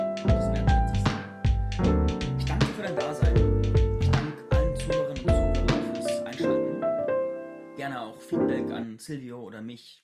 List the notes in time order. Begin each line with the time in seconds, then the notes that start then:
Already playing: G3 C4 E4 F4 G4 C5 E5
0.17 closed hi-hat
0.25 G3 B3 C4 E5, kick
0.29 A1 E4 A4, closed hi-hat
0.56 closed hi-hat
0.67 G5, kick, closed hi-hat
0.93 G1, closed hi-hat
1.06 snare, clap, closed hi-hat
1.45 G1, kick, closed hi-hat
1.72 closed hi-hat
1.79 F#3 A#3 C4
1.83 D2 D4 A4, closed hi-hat
2.08 muted upright bass stroke, closed hi-hat
2.21 C2, closed hi-hat
2.47 closed hi-hat
2.61 snare, clap, closed hi-hat
2.85 F#4 C5, closed hi-hat
2.97 A4 D5, closed hi-hat
3.22 E4 A#4, kick, closed hi-hat
3.32 F3 A#3 C4 A4
3.36 G1 D4 A4, kick, closed hi-hat
3.64 closed hi-hat
3.74 A4, kick, closed hi-hat
4.01 F1, closed hi-hat
4.14 snare, clap, closed hi-hat
4.51 F1 C5, kick, closed hi-hat
4.80 closed hi-hat
4.90 C5, closed hi-hat
5.16 muted upright bass stroke, closed hi-hat
5.24 F3 A#3 C4 E5, kick
5.29 E1 D4 A4, closed hi-hat
5.55 closed hi-hat
5.62 F3 A#3
5.67 C4 D4 E4, snare, clap, closed hi-hat
5.95 closed hi-hat
6.05 D5, closed hi-hat
6.33 closed hi-hat
6.40 E3 A#3
6.44 C4 D4 G4 C5
6.82 E5
6.98 D5
7.08 C5
8.32 E3 A#3
8.36 C4 D4 G4